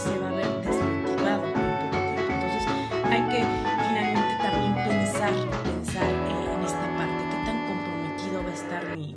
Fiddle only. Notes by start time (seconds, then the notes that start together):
Already playing: C#4
0.30 E4
0.68 E4
1.18 E4
1.42 F#4
1.56 A4
1.93 A4
2.17 F#4
2.30 A4
2.91 F#4
3.05 A4
3.27 A4
3.64 B4
3.77 A4
4.02 G#4
4.15 B4
4.39 B4
4.77 G#4
4.90 G#4
5.14 F#4
5.51 E4
6.02 D4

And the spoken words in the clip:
se va a ver desmotivado en poco tiempo. Entonces hay que finalmente también pensar, pensar eh, en esta parte, qué tan comprometido va a estar mi,